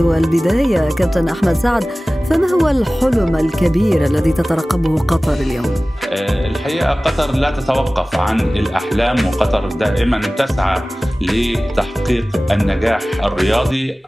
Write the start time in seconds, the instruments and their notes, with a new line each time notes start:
Already playing: log drum bass D2, tine electric piano C4 D4 F#4 A4, flute section A4 F#5 C6 D6
0.11 mid tom
0.23 clean electric guitar C5, cross-stick, shaker
0.37 tine electric piano C4 D4 F#4 A4, soft synth lead A4, shaker
0.50 kick, cross-stick, shaker
0.65 clean electric guitar B4
0.76 log drum bass B1, tine electric piano C4 D4 F#4 A4, cross-stick, shaker
0.90 clean electric guitar C5, shaker
1.02 log drum bass E1, tine electric piano B3 D4 E4 G4, flute section G4 E5 B5, clean electric guitar B4, soft synth lead E5, kick, shaker
1.29 clean electric guitar G4, shaker
1.43 log drum bass B1, tine electric piano B3 D4 E4 G4, clean electric guitar A4, soft synth lead D5, cross-stick, shaker
1.55 kick, shaker
1.70 soft synth lead B4
1.81 tine electric piano B3 D4 E4 G4, clean electric guitar B4, soft synth lead D5, shaker
1.96 shaker
2.07 log drum bass C2, tine electric piano B3 C4 E4 G4, flute section G4 C6, clean electric guitar C5, soft synth lead D5, kick, cross-stick, shaker
2.21 mid tom
2.34 clean electric guitar D5, cross-stick, shaker
2.48 tine electric piano B3 C4 E4 G4, soft synth lead C5, shaker
2.60 log drum bass C2, clean electric guitar C5, kick, cross-stick, shaker
2.86 log drum bass E1, tine electric piano B3 D4 E4 G4, clean electric guitar B4, soft synth lead B4, flute section E5 B5 D6, cross-stick, shaker
3.01 shaker
3.13 log drum bass E1, tine electric piano B3 D4 E4 G4, soft synth lead E5, kick, cross-stick, shaker
3.28 clean electric guitar A4
3.39 clean electric guitar G4, shaker
3.53 log drum bass G1, tine electric piano B3 D4 E4 G4, soft synth lead D5, cross-stick, shaker
3.65 clean electric guitar B4, kick, shaker
3.80 soft synth lead B4, mid tom
3.91 log drum bass D2, tine electric piano C4 D4 F#4 A4, flute section A4 F#5 C6, soft synth lead C5, clean electric guitar D5, shaker
4.06 mid tom, shaker
4.18 log drum bass D2, tine electric piano C4 D4 F#4 A4, soft synth lead C5, kick, cross-stick, shaker
4.44 clean electric guitar C5, cross-stick, shaker
4.59 tine electric piano C4 D4 F#4 A4, soft synth lead A4, shaker
4.71 kick, high tom, shaker
4.86 clean electric guitar B4
4.97 log drum bass B1, tine electric piano C4 D4 F#4 A4, mid tom, shaker
5.11 clean electric guitar C5, floor tom, shaker
5.23 log drum bass E1, tine electric piano B3 D4 E4 G4, flute section G4 E5 B5 D6, clean electric guitar B4, soft synth lead D5, kick, crash, shaker
5.50 clean electric guitar G4, shaker
5.64 log drum bass B1, tine electric piano B3 D4 E4 G4, clean electric guitar A4, soft synth lead B4, cross-stick, shaker
5.76 kick, shaker
6.02 tine electric piano B3 D4 E4 G4, clean electric guitar B4, soft synth lead D5, clap, shaker
6.17 shaker
6.28 log drum bass C2, tine electric piano B3 C4 E4 G4, clean electric guitar C5, flute section C6, kick, cross-stick, shaker
6.43 mid tom
6.55 clean electric guitar D5, cross-stick, shaker
6.69 tine electric piano B3 C4 E4 G4, shaker
6.81 log drum bass C2, clean electric guitar C5, kick, cross-stick, shaker
7.07 log drum bass E1, tine electric piano B3 D4 E4 G4, clean electric guitar B4, flute section D6, cross-stick, clap, open hi-hat, shaker
7.22 shaker
7.34 log drum bass E1, tine electric piano B3 D4 E4 G4, soft synth lead D5, kick, shaker
7.49 clean electric guitar A4
7.60 clean electric guitar G4, shaker
7.74 log drum bass G1, tine electric piano B3 D4 E4 G4, soft synth lead B4, cross-stick, shaker
7.87 clean electric guitar B4, kick, shaker
8.13 log drum bass D2, tine electric piano C4 D4 F#4 A4, flute section A4 F#5 C6, soft synth lead C5, clean electric guitar D5, clap, shaker
8.27 shaker
8.39 log drum bass D2, tine electric piano C4 D4 F#4 A4, soft synth lead B4, kick, cross-stick, shaker
8.53 mid tom
8.66 clean electric guitar C5, cross-stick, shaker
8.80 tine electric piano C4 D4 F#4 A4, soft synth lead A4, shaker
8.92 kick, cross-stick, shaker
9.07 clean electric guitar B4, soft synth lead C5
9.18 log drum bass B1, tine electric piano C4 D4 F#4 A4, cross-stick, clap, open hi-hat, shaker
9.33 soft synth lead A4, clean electric guitar C5, shaker
9.44 log drum bass E1, tine electric piano B3 D4 E4 G4, flute section G4 E5 B5, clean electric guitar B4, soft synth lead D5, kick, shaker
9.71 clean electric guitar G4, shaker
9.85 log drum bass B1, tine electric piano B3 D4 E4 G4, clean electric guitar A4, soft synth lead B4, cross-stick, shaker
9.97 kick, shaker
10.23 tine electric piano B3 D4 E4 G4, clean electric guitar B4, soft synth lead D5, clap, shaker
10.38 shaker
10.49 log drum bass C2, tine electric piano B3 C4 E4 G4, flute section G4 B5 C6, clean electric guitar C5, kick, cross-stick, shaker
10.64 mid tom
10.76 clean electric guitar D5, cross-stick, shaker
10.90 tine electric piano B3 C4 E4 G4, shaker
11.02 log drum bass C2, clean electric guitar C5, kick, cross-stick, shaker
11.28 log drum bass E1, tine electric piano B3 D4 E4 G4, flute section G4 E5 B5 D6, clean electric guitar B4, cross-stick, clap, open hi-hat, shaker
11.43 shaker
11.54 log drum bass E1, tine electric piano B3 D4 E4 G4, soft synth lead D5, kick, cross-stick, shaker
11.70 clean electric guitar A4
11.81 clean electric guitar G4, shaker
11.95 log drum bass G1, tine electric piano B3 D4 E4 G4, soft synth lead B4, cross-stick, shaker
12.07 clean electric guitar B4, kick, shaker
12.22 mid tom
12.33 log drum bass D2, tine electric piano C4 D4 F#4 A4, flute section A4 F#5 C6, soft synth lead C5, clean electric guitar D5, shaker
12.48 mid tom, shaker
12.60 log drum bass D2, tine electric piano C4 D4 F#4 A4, soft synth lead B4, kick, cross-stick, shaker
12.87 clean electric guitar C5, cross-stick, shaker
13.01 tine electric piano C4 D4 F#4 A4, soft synth lead A4, shaker
13.13 kick, cross-stick, shaker
13.28 clean electric guitar B4, soft synth lead C5
13.39 log drum bass B1, tine electric piano C4 D4 F#4 A4, cross-stick, clap, open hi-hat, shaker
13.54 soft synth lead A4, clean electric guitar C5, shaker
13.65 log drum bass E1, tine electric piano B3 D4 E4 G4, flute section G4 E5 B5 D6, clean electric guitar B4, soft synth lead D5, kick, shaker